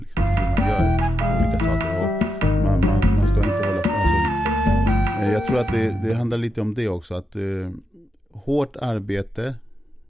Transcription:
0.17 upright bass G1, grand piano F3 F4, flute F5, high conga, high timbale
0.37 high conga, high timbale
0.57 grand piano D4 D5, flute G5, high conga, high timbale
0.78 upright bass E1, grand piano E3 E4
0.99 flute G#5, high conga, high timbale
1.19 grand piano G#3 G#4, flute F5, high conga, high timbale
1.39 upright bass A1, high conga
1.60 grand piano E3 E4, flute E5, high timbale
1.80 high conga, high timbale
2.01 grand piano G3 G4, high conga
2.21 high conga, high timbale
2.41 upright bass G#1, grand piano D#3 D#4, high conga, high timbale
2.62 high conga
2.83 grand piano F#3 F#4, high conga, high timbale
3.02 upright bass G1, high conga, high timbale
3.22 grand piano F3 F4, high conga
3.43 grand piano F3 F4, flute D5, high conga, high timbale
3.63 high conga, high timbale
3.84 grand piano D4 D5, flute A#5, high conga, high timbale
4.04 upright bass D2, grand piano F3 F4
4.25 flute A5, high conga, high timbale
4.45 grand piano A#3 A#4, high conga, high timbale
4.65 upright bass G1, high conga, low timbale
4.86 grand piano F3 F4, flute G5, high conga, high timbale
5.07 high conga, high timbale
5.26 grand piano A#3 A#4, high conga
5.48 high conga, high timbale
5.68 upright bass G2, grand piano F3 F4, high conga, high timbale
5.89 high conga
6.10 grand piano A#3 A#4, high conga, high timbale
6.29 upright bass G2, low conga
6.50 grand piano F3 F4, low conga, low timbale

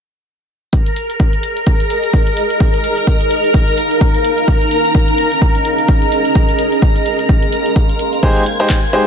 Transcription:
0.73 ambient pad G#4, string machine A#4 A#5, kick, closed hi-hat
0.86 closed hi-hat
0.96 closed hi-hat
1.08 ambient pad D#5 A#5, closed hi-hat
1.20 kick, closed hi-hat
1.33 closed hi-hat
1.43 closed hi-hat
1.57 closed hi-hat
1.67 kick, closed hi-hat
1.80 closed hi-hat
1.90 closed hi-hat
2.03 closed hi-hat
2.13 kick, closed hi-hat
2.27 closed hi-hat
2.37 ambient pad D#4, closed hi-hat
2.50 closed hi-hat
2.60 kick, closed hi-hat
2.74 closed hi-hat
2.84 closed hi-hat
2.97 closed hi-hat
3.07 kick, closed hi-hat
3.21 ambient pad A#4 F5, closed hi-hat
3.31 closed hi-hat
3.44 closed hi-hat
3.54 kick, closed hi-hat
3.68 closed hi-hat
3.78 closed hi-hat
3.91 closed hi-hat
4.01 kick, closed hi-hat
4.15 closed hi-hat
4.24 ambient pad C#4, closed hi-hat
4.38 closed hi-hat
4.48 kick, closed hi-hat
4.61 closed hi-hat
4.71 closed hi-hat
4.85 closed hi-hat
4.93 ambient pad D#5, kick, closed hi-hat
5.08 closed hi-hat
5.13 ambient pad G#4
5.18 closed hi-hat
5.32 closed hi-hat
5.42 kick, closed hi-hat
5.55 closed hi-hat
5.65 closed hi-hat
5.78 closed hi-hat
5.88 kick, closed hi-hat
6.02 closed hi-hat
6.12 closed hi-hat
6.25 closed hi-hat
6.35 ambient pad A#4, kick, closed hi-hat
6.49 closed hi-hat
6.59 closed hi-hat
6.72 closed hi-hat
6.82 kick, closed hi-hat
6.96 closed hi-hat
7.06 ambient pad F5, closed hi-hat
7.19 ambient pad C6, closed hi-hat
7.29 kick, closed hi-hat
7.43 closed hi-hat
7.52 closed hi-hat
7.66 closed hi-hat
7.76 kick, closed hi-hat
7.89 closed hi-hat
7.99 closed hi-hat
8.13 closed hi-hat
8.23 ambient pad G#3, grand piano G#3 D#4 G4 G#4 C5, string machine G#6, kick, closed hi-hat
8.36 closed hi-hat
8.46 closed hi-hat
8.60 grand piano G#3 D#4 G4 G#4 C5, closed hi-hat
8.69 kick, clap, closed hi-hat
8.83 closed hi-hat
8.93 grand piano G#3 D#4 G4 G#4 C5, closed hi-hat

